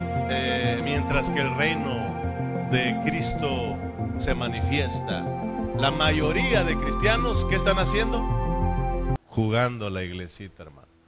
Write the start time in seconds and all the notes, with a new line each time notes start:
Already playing: F2 C3 A#3 F5
0.00 F3
0.16 C3
0.32 A3
0.48 A3
0.63 A#2 F5 G5
0.80 E3
0.95 F2 A5
1.12 C3 C6
1.16 A5
1.27 F3 G5
1.33 A5
1.43 C3
1.59 A3 G5
1.75 A3
1.91 A#2
2.08 E3
2.23 F2 F5
2.39 C3
2.55 F3
2.71 C3
2.87 A3
3.03 A3
3.19 A#2
3.35 E3
3.51 F2
3.67 C3
3.83 F2
3.99 A2
4.15 F2
4.31 F3
4.47 F3 G5
4.63 F2
4.79 F1 F2 F3 C4 G4 A5
4.94 C3
5.10 F3 G5
5.26 C3
5.42 A3
5.58 A3
5.74 A#2 C6
5.79 A#5
5.90 E3
5.99 D6
6.06 F2 C6
6.22 C3 D6
6.27 C6
6.38 F3 A#5
6.44 C6
6.54 C3
6.70 A3 D6
6.86 A3
7.02 A#2
7.18 E3
7.34 F2 C6
7.50 C3
7.66 F3
7.82 C3
7.98 A3 C6
8.02 A5
8.14 A3
8.30 A#2
8.46 E3
8.61 F2 G5 A5
8.78 C3
8.94 F3
9.10 C3